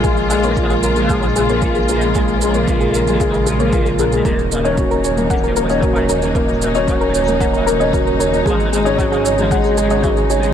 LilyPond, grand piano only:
\new Staff \with { instrumentName = "Grand piano" } { \time 4/4 \key bes \minor \tempo 4 = 114 aes16 r16 aes16 bes16 f'16 r16 bes'16 aes16 aes16 r16 aes16 bes16 f'16 r16 bes'16 aes16 | aes16 r16 aes16 bes16 f'16 r16 bes'16 aes16 aes16 r16 aes16 bes16 f'16 r16 bes'16 aes16 | bes16 r16 bes16 des'16 ges'16 r16 des''16 bes16 bes16 r16 bes16 des'16 ges'16 r16 des''16 bes16 | bes16 r16 bes16 des'16 ges'16 r16 des''16 bes16 bes16 r16 bes16 des'16 ges'16 r16 des''16 bes16 |
aes16 r16 aes16 des'16 ges'16 r16 des''16 aes16 aes16 r16 aes16 des'16 ges'16 r16 des''16 aes16 | }